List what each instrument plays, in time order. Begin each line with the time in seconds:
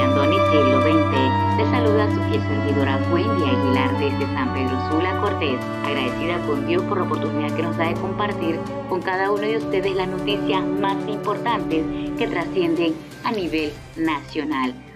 Already playing: cello G2, viola E4, violin D5 D6
1.12 violin A#4 A#5
1.61 violin D4 D5, viola E4
2.06 violin E4 E5
2.55 viola C#4
2.99 violin C#5 C#6
3.47 violin B4 B5
3.94 violin A4 A5
4.44 cello F#2, viola D4, violin F#4 F#5
5.47 cello A2, viola D4, violin E4 E5
6.57 viola D4, violin D5
6.62 violin D4
7.83 viola G3, violin C#4 C#5
9.15 cello D3, viola F#3, violin D4 D5